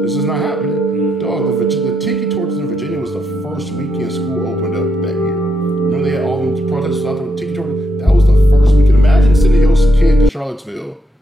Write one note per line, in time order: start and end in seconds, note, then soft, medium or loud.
0.00 2.73 G3 medium
0.00 3.93 D4 medium
0.00 10.29 A4 medium
0.00 2.73 A#4 medium
2.73 8.06 G2 medium
3.01 8.06 F3 medium
3.01 9.29 C4 medium
3.53 9.58 G4 medium
8.06 9.37 G1 medium
8.06 10.29 G3 medium
8.21 10.29 D4 medium
8.85 10.29 A#4 medium
9.40 10.29 D1 loud